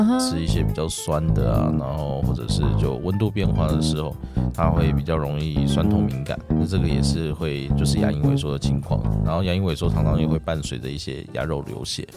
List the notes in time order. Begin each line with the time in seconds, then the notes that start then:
0.48 G#1
0.89 muted fingered electric bass stroke
1.28 G#1
1.55 D#2
2.09 muted fingered electric bass stroke
2.23 B1
2.49 G1
2.63 G#1
3.03 muted fingered electric bass stroke
3.43 G#1
3.70 D#2
4.23 muted fingered electric bass stroke
4.37 B1
4.64 C2
4.76 C#2
5.16 muted fingered electric bass stroke
5.56 C#2
5.83 G#2
6.37 muted fingered electric bass stroke
6.50 D#2
6.76 C2
6.90 C#2
7.31 muted fingered electric bass stroke
7.70 C#2
7.97 G#2
8.23 C#3
8.51 muted fingered electric bass stroke
8.64 C#2
8.91 G1
9.04 G#1
9.44 muted fingered electric bass stroke
9.84 G#1
10.11 D#2
10.65 muted fingered electric bass stroke